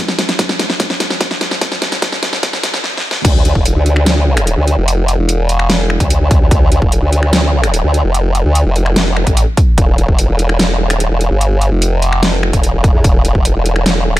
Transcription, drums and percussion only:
0.08 snare
0.19 snare, closed hi-hat
0.29 snare, closed hi-hat
0.39 kick, snare, closed hi-hat
0.49 snare
0.59 snare, closed hi-hat
0.70 snare
0.80 kick, snare, closed hi-hat
0.90 snare
1.00 snare, closed hi-hat
1.10 snare
1.21 kick, snare, closed hi-hat
1.31 snare
1.41 snare, closed hi-hat
1.51 snare
1.61 kick, snare, closed hi-hat
1.72 snare
1.82 snare, closed hi-hat
1.92 snare, closed hi-hat
2.02 kick, snare, closed hi-hat
2.12 snare
2.23 snare, closed hi-hat
2.33 snare
2.43 kick, snare, closed hi-hat
2.53 snare
2.63 snare, closed hi-hat
2.74 snare
2.84 snare
2.97 snare
3.11 snare
3.25 kick, closed hi-hat, crash
3.45 closed hi-hat
3.55 kick
3.66 closed hi-hat
3.86 closed hi-hat
3.96 finger snap
4.06 snare, closed hi-hat
4.37 finger snap, closed hi-hat
4.47 closed hi-hat
4.67 closed hi-hat
4.88 closed hi-hat
5.08 closed hi-hat
5.29 closed hi-hat
5.49 closed hi-hat
5.59 finger snap
5.70 snare, closed hi-hat
5.90 finger snap
6.00 kick, closed hi-hat
6.10 closed hi-hat
6.31 kick, closed hi-hat
6.51 kick, closed hi-hat
6.72 closed hi-hat
6.82 kick
6.92 closed hi-hat
7.13 closed hi-hat
7.23 finger snap
7.33 snare, closed hi-hat
7.64 finger snap, closed hi-hat
7.74 closed hi-hat
7.94 closed hi-hat
8.15 closed hi-hat
8.35 closed hi-hat
8.55 closed hi-hat
8.76 closed hi-hat
8.86 finger snap
8.96 snare, closed hi-hat
9.17 finger snap
9.27 kick, closed hi-hat
9.37 closed hi-hat
9.57 kick, closed hi-hat
9.78 kick, closed hi-hat
9.98 closed hi-hat
10.08 kick
10.19 closed hi-hat
10.39 closed hi-hat
10.49 finger snap
10.59 snare, closed hi-hat
10.90 finger snap, closed hi-hat
11.00 closed hi-hat
11.21 closed hi-hat
11.41 closed hi-hat
11.61 closed hi-hat
11.82 closed hi-hat
12.02 closed hi-hat
12.13 finger snap
12.23 snare, closed hi-hat
12.43 finger snap
12.53 kick, closed hi-hat
12.64 closed hi-hat
12.84 kick, closed hi-hat
13.04 kick, closed hi-hat
13.25 closed hi-hat
13.35 kick
13.45 closed hi-hat
13.66 closed hi-hat
13.76 finger snap
13.86 snare, closed hi-hat

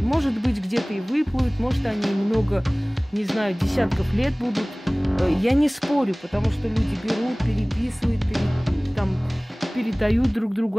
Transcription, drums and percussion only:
0.13 kick, ride
0.44 kick, ride
0.63 ride
0.76 snare, hi-hat pedal, ride
1.08 ride
1.39 kick, ride
1.71 kick, ride
1.91 snare
2.02 snare, hi-hat pedal, ride
2.34 ride
2.65 kick, ride
2.97 kick, ride
3.16 ride
3.28 snare, hi-hat pedal, ride
3.60 kick, ride
3.91 kick, ride
4.24 ride
4.43 snare
4.55 snare, hi-hat pedal, ride
4.87 ride
5.05 kick
5.19 kick, ride
5.50 kick, ride
5.69 ride
5.82 snare, hi-hat pedal, ride
6.13 ride
6.44 kick, ride
6.76 kick, ride
6.95 snare, ride
7.08 snare, hi-hat pedal, ride
7.28 snare
7.40 ride
7.58 ride
7.71 kick, ride
8.02 kick, ride
8.21 kick, ride
8.34 snare, hi-hat pedal, ride
8.66 kick, ride
8.86 ride
8.98 kick, ride
9.30 ride
9.50 snare
9.61 snare, hi-hat pedal, ride
9.93 ride
10.10 kick
10.24 kick, ride

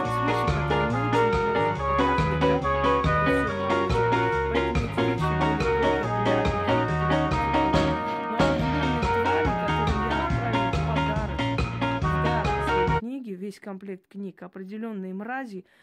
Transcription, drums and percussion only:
0.05 closed hi-hat
0.28 closed hi-hat
0.47 kick, cross-stick, closed hi-hat
0.70 closed hi-hat
0.90 closed hi-hat
1.13 closed hi-hat
1.33 kick, cross-stick, closed hi-hat
1.56 open hi-hat
1.75 closed hi-hat
1.98 closed hi-hat
2.18 kick, cross-stick, closed hi-hat
2.41 closed hi-hat
2.62 closed hi-hat
2.84 closed hi-hat
3.04 kick, cross-stick, closed hi-hat
3.27 open hi-hat
3.47 closed hi-hat
3.70 closed hi-hat
3.89 kick, cross-stick, closed hi-hat
4.12 closed hi-hat
4.32 closed hi-hat
4.55 closed hi-hat
4.75 kick, cross-stick, closed hi-hat
4.98 closed hi-hat
5.18 closed hi-hat
5.41 closed hi-hat
5.60 kick, cross-stick, closed hi-hat
5.82 closed hi-hat
6.03 closed hi-hat
6.25 closed hi-hat
6.45 kick, cross-stick, closed hi-hat
6.69 closed hi-hat
6.88 closed hi-hat
7.11 closed hi-hat
7.31 kick, cross-stick, closed hi-hat
7.54 closed hi-hat
7.74 kick, snare, crash
8.40 kick, snare, crash
8.59 kick, crash
8.83 closed hi-hat
9.02 kick, cross-stick, closed hi-hat
9.25 closed hi-hat
9.45 kick, closed hi-hat
9.68 closed hi-hat
9.87 kick, cross-stick, closed hi-hat
10.11 closed hi-hat
10.30 kick, closed hi-hat
10.53 closed hi-hat
10.73 kick, cross-stick, closed hi-hat
10.96 closed hi-hat
11.16 kick, closed hi-hat
11.39 closed hi-hat
11.58 kick, cross-stick, closed hi-hat
11.82 closed hi-hat
12.02 kick, closed hi-hat
12.25 closed hi-hat
12.44 kick, cross-stick, closed hi-hat
12.67 closed hi-hat
12.87 kick, closed hi-hat

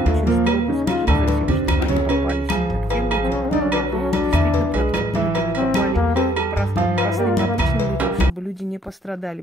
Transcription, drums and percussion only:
0.06 cowbell, high conga, low timbale
0.27 cowbell, high conga
0.46 cowbell, high conga, low agogo, claves
0.67 high conga
0.87 cowbell, high conga, low agogo
1.07 cowbell, high conga, low conga, low agogo, claves
1.28 cowbell, high conga
1.48 low conga, low agogo
1.68 cowbell, high bongo, low conga, low agogo, claves
1.82 high bongo
1.88 cowbell, low conga
1.96 low bongo
2.09 cowbell, high conga, low agogo
2.29 high conga, low agogo
2.49 cowbell, high conga, low agogo, claves
2.71 high conga
2.90 cowbell, high conga, low agogo
3.11 high conga, low agogo, claves
3.31 cowbell, high conga
3.51 cowbell, high conga
3.72 cowbell, high conga, low agogo, claves
3.92 high conga
4.13 cowbell, high conga, low agogo
4.33 cowbell, high conga, low conga, low agogo, claves
4.54 cowbell, high conga, low conga
4.73 high conga, low agogo
4.94 cowbell, high conga, low timbale, low agogo, claves
5.14 cowbell, high conga
5.34 cowbell, high conga, low agogo
5.54 high conga, low agogo
5.74 cowbell, high conga, low agogo, claves
5.95 high conga
6.15 cowbell, high conga, low agogo
6.35 high conga, low agogo, claves
6.56 cowbell, high conga
6.76 cowbell, high conga
6.97 cowbell, high conga, low agogo, claves
7.17 high conga
7.37 cowbell, high conga, low agogo
7.58 cowbell, high conga, low conga, low agogo, claves
7.78 cowbell, high conga
7.99 high conga, high timbale, low agogo
8.19 cowbell, high bongo, high conga, low timbale, low agogo, claves

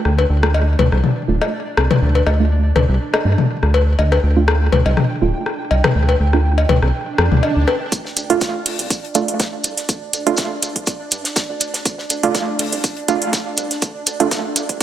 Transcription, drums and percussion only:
0.05 cross-stick
0.18 cowbell
0.43 cross-stick
0.54 cowbell
0.79 high tom, cowbell
0.92 cross-stick
1.04 high tom
1.41 cross-stick, cowbell
1.77 cross-stick
1.91 high tom, cowbell
2.15 cowbell
2.27 cross-stick, cowbell
2.76 cross-stick, high tom, cowbell
3.14 cross-stick, cowbell
3.38 high tom
3.63 cross-stick
3.74 cowbell
3.99 cowbell
4.12 cross-stick, cowbell
4.48 cross-stick
4.72 high tom, cowbell
4.86 cowbell
4.97 cross-stick, high tom
5.46 cross-stick
5.71 cowbell
5.84 cross-stick, high tom, cowbell
6.09 cowbell
6.33 cross-stick
6.58 cowbell
6.69 high tom, cowbell
6.82 cross-stick
7.18 cross-stick
7.32 high tom
7.43 cowbell
7.68 cross-stick, cowbell
7.92 kick, closed hi-hat, shaker
8.05 snare
8.17 closed hi-hat, shaker
8.30 closed hi-hat
8.41 kick, snare, closed hi-hat, shaker
8.66 closed hi-hat, open hi-hat
8.79 closed hi-hat
8.90 kick, closed hi-hat, shaker
9.05 closed hi-hat
9.15 closed hi-hat, shaker
9.28 closed hi-hat
9.40 kick, snare, closed hi-hat, shaker
9.64 closed hi-hat, shaker
9.77 snare, closed hi-hat
9.89 kick, closed hi-hat, shaker
10.13 closed hi-hat, shaker
10.27 closed hi-hat
10.37 kick, snare, closed hi-hat, shaker
10.63 closed hi-hat, shaker
10.76 kick, closed hi-hat
10.86 kick, closed hi-hat, shaker
11.11 closed hi-hat, shaker
11.24 snare, closed hi-hat
11.36 kick, snare, closed hi-hat, shaker
11.60 closed hi-hat, shaker
11.74 snare, closed hi-hat
11.86 kick, closed hi-hat, shaker
11.98 snare
12.10 closed hi-hat, shaker
12.23 closed hi-hat
12.34 kick, snare, closed hi-hat, shaker
12.59 closed hi-hat, open hi-hat
12.73 closed hi-hat
12.84 kick, closed hi-hat, shaker
12.97 closed hi-hat
13.08 closed hi-hat, shaker
13.22 closed hi-hat
13.33 kick, snare, closed hi-hat, shaker
13.57 closed hi-hat, shaker
13.71 snare, closed hi-hat
13.82 kick, closed hi-hat, shaker
14.07 closed hi-hat, shaker
14.20 closed hi-hat
14.31 kick, snare, closed hi-hat, shaker
14.56 closed hi-hat, shaker
14.69 kick, closed hi-hat

